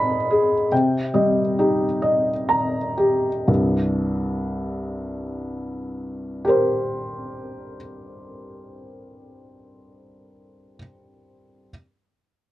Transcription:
Already playing: G#2 D#3 D#4 G#4 D#5 G#5 B5
0.30 G#4
0.72 C3 G5
1.14 G3 D#5
1.59 D#4 G4
2.02 D#5
2.49 A#5
2.98 G4
3.48 C2 G2
6.45 G4 A#4
6.49 C5

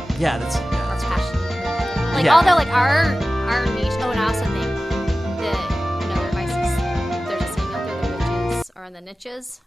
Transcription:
Already playing: D#3 A3 C4 F4
0.10 C2 C3, kick, cross-stick, ride
0.25 D#3 A3 C4 A4 C5 F5
0.39 D#4 A4 A#4 C5 F5, ride
0.54 A4 C5 D5 F5, kick, cross-stick, ride
0.71 A#1 A#2 F3 A3 D4 A#4 D5 F5 A5, kick, cross-stick, ride
1.01 A#4 D5 F5 A5, cross-stick, ride
1.17 F3 A#4 D5 D#5 F5 A5, kick, cross-stick, ride
1.34 F2, kick, ride
1.50 F5, cross-stick
1.64 F2 F3 A3 D4 A#4 D5 F5 A5, ride
1.78 D5 F5 G5 A5, kick, cross-stick, ride
1.95 A#1 A#2 F3 A3 D4 A#4 D5 F5 A5, kick, ride
2.11 D5 F5 A5, cross-stick
2.26 A#4 D5 F5 A5, ride
2.41 F3 A3 D4 A#4 D5 F5 A5, kick, cross-stick, ride
2.58 F2 G2, kick, cross-stick, ride
2.74 F3 A3 D4 D5 F5 A5
2.88 A#4 D5 D#5 F5 A5, ride
3.03 G3 A#3 E4 D5 F5 A5, kick, cross-stick, ride
3.20 C2 C3 E4 G4 A#4 C5 D5 E5, kick, cross-stick, ride
3.51 E4 A#4 C5 E5, cross-stick, ride
3.65 G3 A#3 E4 A#4 C5 E5, kick, cross-stick, ride
3.82 G2 A4, kick, ride
3.99 cross-stick
4.12 G2 G3 A#3 E4 A#4 C5 E5, ride
4.28 A#4 C5 E5, kick, cross-stick, ride
4.45 C2 C3 G3 A#3 E4 G4 A#4 C5 E5, kick, ride
4.61 A#4 C5 E5, cross-stick
4.75 E4 A#4 C5 E5, ride
4.90 G3 A#3 E4 A#4 C5 E5, kick, cross-stick, ride
5.07 E2 G2, kick, cross-stick, ride
5.23 G3 A#3 E4 A#4 C5 E5
5.38 E4 A#4 C5 E5, ride
5.52 D#3 A3 C4 A#4 C5 D5 E5, kick, cross-stick, ride
5.70 F2 D#4 F4 A4 C5 F5, kick, cross-stick, ride
6.00 D#4 A4 C5 F5, cross-stick, ride
6.15 D#3 A3 C4 D#4 A4 C5 D#5 F5, kick, cross-stick, ride
6.32 C2 C3, kick, ride
6.49 F5, cross-stick
6.62 C2 D#3 A3 C4 D#4 A4 C5 F5, ride
6.77 A4 C5 F5 G5, kick, cross-stick, ride
6.94 F2 D#3 A3 C4 D#4 A4 C5 F5, kick, ride
7.10 A4 C5 F5, cross-stick
7.24 D#4 A4 C5 D#5 F5, ride
7.40 D#3 A3 C4 D#4 A4 C5 F5, kick, cross-stick, ride
7.51 A4
7.57 F2 C3 G4 D5, kick, cross-stick, ride
7.73 D#3 A3 C4 A4 C5 D#5 F5
7.87 D#4 A4 C5 F5, ride
8.02 F3 D4 A4 A#4 C5 F5, kick, cross-stick, ride
8.18 A#1 A#2 F4 A#4 D5 F5 A5, kick, cross-stick, ride
8.49 A#4 D5 F5 A5, cross-stick, ride

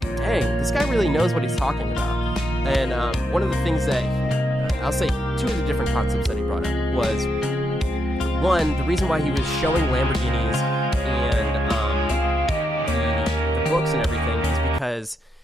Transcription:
Already playing: D#3 C4 D#4
0.02 A#1 A#2 F3 A#3 F4 C#5, kick, closed hi-hat
0.41 A#1 A#3, closed hi-hat
0.80 A#1 D#4, snare, closed hi-hat
1.19 A#2 A#3, closed hi-hat
1.58 A#1 D#4, kick, closed hi-hat
1.96 A#1 F4, closed hi-hat
2.36 A#1 D#4, snare, closed hi-hat
2.74 A#1 A#3, kick, closed hi-hat
3.13 C2 C3 G3 D#4 C5, kick, closed hi-hat
3.52 C2 A#3, closed hi-hat
3.91 C2 C4 D#5, snare, closed hi-hat
4.31 C3 A#3, closed hi-hat
4.69 C2 C4 C5, kick, closed hi-hat
5.09 C2 G4 A#4, kick, closed hi-hat
5.47 C2 C4, snare, closed hi-hat
5.86 C2 A#3, closed hi-hat
6.25 C#2 F3 G#3 C4 F4 G#4, kick, closed hi-hat
6.64 C#2 G#3, closed hi-hat
7.03 C#2 C4, snare, closed hi-hat
7.42 C#3 G#3, closed hi-hat
7.81 C#2 C4, kick, closed hi-hat
8.20 C#2 F4, closed hi-hat
8.59 C#2 C4, snare, closed hi-hat
8.98 C2 G#3, kick, closed hi-hat
9.36 C#2 C#3 F3 G#3 C4 F4 G#4 F5 G#5, kick, crash
9.75 C#2 G#3 C4 G#4, closed hi-hat
10.15 C#2 C5, snare, closed hi-hat, tambourine
10.54 C#3 F4, closed hi-hat
10.92 C#2 C#3 F3 G#3 G#4 C#5, kick, closed hi-hat
11.32 C#2, kick, closed hi-hat
11.70 C#2 F3 G#3 F4 G#4, snare, closed hi-hat, tambourine
12.09 C#2 C4 F5, closed hi-hat
12.48 D#2 D#3 A#3 C#4 G4 D#5 A#5, kick, closed hi-hat
12.87 D#2 A#3 C#4 G4 C#5, closed hi-hat
13.26 D#2 C#4 A#4, snare, closed hi-hat, tambourine
13.65 D#3 G4, closed hi-hat
14.04 D#2 D#3 A#3 C#4 G4, kick, closed hi-hat
14.43 D#2 C#4, closed hi-hat

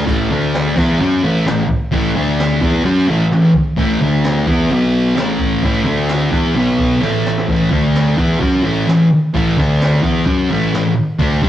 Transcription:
0.06 A1 A2 E3 A3, kick, crash
0.30 D2 D3 A3 D4
0.53 snare, open hi-hat
0.76 E2 E3 B3 E4, kick, crash
0.99 F#2 F#3 C#4 F#4
1.23 A1 A2 E3 A3
1.46 A1 A2 E3, snare, open hi-hat
1.69 kick
1.91 A1 A2 E3 A3, kick, open hi-hat
2.15 D2 D3 A3 D4
2.39 snare, open hi-hat
2.62 E2 E3 B3 E4, kick
2.84 F#2 F#3 C#4 F#4, open hi-hat
3.07 A1 A2 E3 A3
3.31 A1 A2 E3, snare
3.54 kick
3.77 A1 A2 E3 A3, kick, open hi-hat
4.00 D2 D3 A3 D4
4.23 snare, open hi-hat
4.46 E2 E3 B3 E4, kick
4.69 B1 B2 F#3 B3, open hi-hat
5.16 A1 A2 E3 A3, snare, open hi-hat
5.39 kick
5.63 A1 A2 E3 A3, kick, open hi-hat
5.84 D2 D3 A3 D4
6.08 snare, open hi-hat
6.31 E2 E3 B3 E4, kick
6.54 B1 B2 F#3 B3, open hi-hat
6.78 kick
7.01 A1 A2 E3 A3, snare
7.26 snare
7.38 snare
7.48 A1 A2 E3 A3, kick, open hi-hat
7.70 D2 D3 A3 D4, kick
7.94 snare, open hi-hat
8.17 E2 E3 B3 E4, kick, crash
8.39 F#2 F#3 C#4 F#4, kick
8.63 A1 A2 E3 A3
8.88 A1 A2 E3, snare, open hi-hat
9.34 A1 A2 E3 A3, kick, open hi-hat
9.57 D2 D3 A3 D4, kick
9.80 snare, open hi-hat
10.02 E2 E3 B3 E4, kick
10.26 F#2 F#3 C#4 F#4, kick, open hi-hat
10.50 A1 A2 E3 A3
10.73 A1 A2 E3, snare, open hi-hat
11.19 D2 D3 A3 D4, kick, open hi-hat
11.42 G2 G3 D4 G4, kick

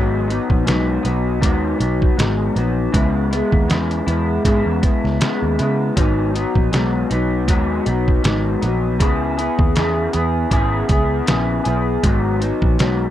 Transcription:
Already playing: G#1 G#2 F#3 B3 D#4
0.28 F#3 B3 D#4, closed hi-hat
0.50 A#1, kick
0.65 B1 G#2 F#3 B3 D#4, snare, closed hi-hat
1.03 B1 F#3 B3 D#4, closed hi-hat
1.41 D#2 G#2 F#3 B3 D#4, kick, closed hi-hat
1.78 B1 F#3 B3 D#4, closed hi-hat
2.02 kick
2.17 G#1 G#2 F#3 B3, snare, closed hi-hat
2.21 D#4
2.55 A#1 F#3 B3 D#4, closed hi-hat
2.92 C#2 C#3 G#3 B3 E4, kick, closed hi-hat
3.31 G#3 B3 E4, closed hi-hat
3.52 D#2, kick
3.68 E2 C#3 G#3 B3 E4, snare, closed hi-hat
3.91 closed hi-hat
4.06 E2 G#3 B3 E4, closed hi-hat
4.45 G#2 C#3 G#3 B3 E4, kick, closed hi-hat
4.66 E2
4.82 B3 E4, kick, closed hi-hat
4.86 G#3
5.04 C#2, snare
5.20 C#3 G#3 B3 E4, snare, closed hi-hat
5.43 D#2
5.58 C#3 G#3 B3 E4, closed hi-hat
5.96 G#1 G#2 F#3 B3 D#4, kick, closed hi-hat
6.34 F#3 B3 D#4, closed hi-hat
6.55 A#1, kick
6.72 B1 G#2 F#3 B3 D#4, snare, closed hi-hat
7.10 B1 F#3 B3 D#4, closed hi-hat
7.48 D#2 G#2 F#3 B3 D#4, kick, closed hi-hat
7.85 B1 B3 D#4, closed hi-hat
7.89 F#3
8.08 kick
8.23 G#1 G#2 F#3 B3, snare, closed hi-hat
8.27 D#4
8.61 A#1 F#3 B3 D#4, closed hi-hat
8.99 C#2 C#3 B3 E4 G#4, kick, closed hi-hat
9.37 B3 E4 G#4, closed hi-hat
9.59 D#2, kick
9.76 E2 C#3 B3 E4 G#4, snare, closed hi-hat
10.13 E2 B3 E4 G#4, closed hi-hat
10.51 G#1 C#3 B3 E4 G#4, kick, closed hi-hat
10.88 C#2 E4 G#4, kick, closed hi-hat
10.92 B3
11.26 A#1 C#3 B3 E4 G#4, snare, closed hi-hat
11.64 B1 B3 E4 G#4, closed hi-hat
12.03 G#1 G#2 F#3 B3 D#4, kick, closed hi-hat
12.40 F#3 B3 D#4, closed hi-hat
12.62 A#1, kick
12.78 B1 G#2 F#3 B3 D#4, snare, closed hi-hat

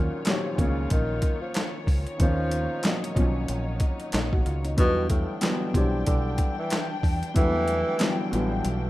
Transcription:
Already playing: A#2 D#3 F3 F#3 C#4 F4 C#5
0.25 A#2 C3 D#3 F3 F#3, snare, clap, closed hi-hat
0.29 C#5
0.56 C#2 A#2 D#3 F3 A#3 C#4, kick, closed hi-hat
0.60 C#3
0.90 A#1 D#3, kick, closed hi-hat
1.22 kick, closed hi-hat
1.41 F3
1.54 snare, clap, closed hi-hat
1.87 C#2, kick, open hi-hat
2.07 closed hi-hat
2.18 D#2 A#2 D#3 F3 A#3 C#4 D#4, kick, closed hi-hat
2.51 closed hi-hat
2.82 A#2 D#3 F3 F#3, snare, clap, closed hi-hat
2.86 D#4
3.04 closed hi-hat
3.14 B1 A#2 D#3 F3 F#3 C#4, kick, closed hi-hat
3.48 A#1, closed hi-hat
3.80 kick, closed hi-hat
4.00 closed hi-hat
4.12 A#1 D#4, snare, clap, closed hi-hat
4.33 F#4, kick
4.45 C#2 F4, closed hi-hat
4.65 D#4, closed hi-hat
4.77 E2 G2 B2 D3 E3 F#3 B3 D4 G5, kick, closed hi-hat
5.09 A2, kick, closed hi-hat
5.41 G2 B2 D3 E3 F#3 B3, snare, clap, closed hi-hat
5.73 B1 G2 C3 D3 E3 F#3 D4, kick, closed hi-hat
6.06 B1 D3, kick, closed hi-hat
6.38 kick, closed hi-hat
6.58 E3
6.70 snare, clap, closed hi-hat
7.03 E2, kick, open hi-hat
7.23 closed hi-hat
7.34 E2 G2 D3 E3 F#3, kick, closed hi-hat
7.38 A3
7.45 B3
7.68 closed hi-hat
7.99 G2 D3 E3 F#3, snare, clap, closed hi-hat
8.03 B3
8.31 A1 G2 D3 E3 F#3, closed hi-hat
8.35 B3
8.65 B1, closed hi-hat

